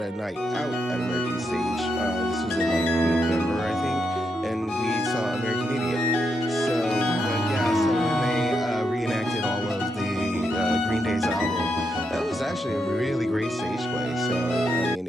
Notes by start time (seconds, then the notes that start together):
Already playing: A#4
0.35 B2 F#4 F#5 D#6
0.54 D#4 G#6
0.72 F#4 D#5 F#6
0.89 D#4
1.00 E6
1.09 F#4 F#6
1.26 D#4 D#6
1.42 D#2 F#4 G#5 D#6
1.62 D#4
1.72 E6
1.79 F#4 F#5 F#6
1.96 D#4
2.14 F#4
2.33 D#4
2.50 E2 E4 E5 G#6
2.60 A#6
2.68 D#4 B6
2.85 E4 E5 G#6
3.04 D#4
3.22 E4 G#5 F#6
3.32 E6
3.40 C#4 D#6
3.58 F#2 C#4 F#5 C#6
3.78 B3
3.96 C#4
4.14 F#4
4.33 E4
4.62 D#4
4.69 B2 F#4 G#5 D#6
4.87 D#4 G#6
5.06 F#4 F#5 F#6
5.25 D#4
5.34 E6
5.42 F#4 F#6
5.60 D#4 D#6
5.78 G#4 G#5 E6
5.96 E4 A#6
6.14 G#4 F#5 G#6
6.32 E4
6.42 F#6
6.48 G#4 E5 G#6
6.67 E4 E6
6.84 B2 D#4 F#5 D#6
7.01 G#6
7.19 G#2 D#4 G#5 F#6
7.47 E6
7.55 F#2 E4 A#5 F#6
7.65 D#6
7.73 C#6
7.92 B2 D#4 F#5 C#6
8.30 D#4 B5
8.51 G#4
8.70 F#4
8.98 E4
9.06 B2 D#4 D#5 D#6
9.24 B2 D#4 G#5 G#6
9.43 B2 D#4 F#5 F#6
9.61 B2 D#4
9.70 E5 E6
9.79 B2 D#4 F#5 F#6
9.97 B2 D#4 D#5 D#6
10.16 D#2 D#4 D#5 D#6
10.33 D#2 D#4
10.43 E5 E6
10.51 D#2 D#4 F#5 F#6
10.70 D#2 D#4
10.87 D#2 D#4
11.05 D#2 D#4
11.22 E2 D#4 G#5 G#6
11.31 A#5 A#6
11.40 E2 D#4 B5 B6
11.57 E2 D#4 G#5 G#6
11.76 E2 D#4
11.93 E2 C#4 F#5 F#6
12.03 E5 E6
12.12 E2 C#4 D#5 D#6
12.30 F#2 B3 C#5 C#6
12.49 F#2 B3
12.67 F#2 C#4
12.86 F#2 F#4
13.05 F#2 E4
13.24 F#2
13.33 D#4
13.42 B2 F#4 D#5 D#6
13.59 D#4 G#5 G#6
13.78 F#4 F#5 F#6
13.96 D#4
14.05 E5 E6
14.14 F#4 F#5 F#6
14.31 D#4 D#5 D#6
14.49 G#4 E5 E6
14.67 E4 A#5 A#6
14.83 G#4 G#5 G#6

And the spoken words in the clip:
a night out at American Stage. Uh, this was in like November, I think, and we saw American Idiot. So when yeah, so when they uh, reenacted all of the uh, Green Day's album, that was actually a really great stage play. So and I mean,